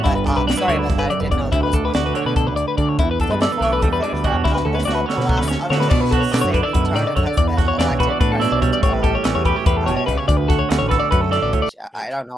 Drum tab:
CC |--------------|--------------|--------------|--------------|
HH |x-x-x-x-x-x-x-|x-x-x-x-x-x-x-|x-x-x-x-x-x-x-|--------------|
SD |----o---o-----|----o---------|----o-o-------|oo-oo-oo-oo-oo|
BD |o-o-----o---o-|o-o-----o---o-|o-o-----o---o-|o-------o-----|

CC |x-------------|--------------|--------------|--------------|
HH |--x-x-x-x-x-x-|x-x-x-x-x-x-x-|x-x-x-x-x-x-x-|x-x-x-x-x-x-x-|
SD |----o-----o---|--o-o-----o---|----o---------|--o-o-o---o---|
BD |o-o---o-o---o-|o-o---o-o---o-|o-o---o-o---o-|o-o---o-o---o-|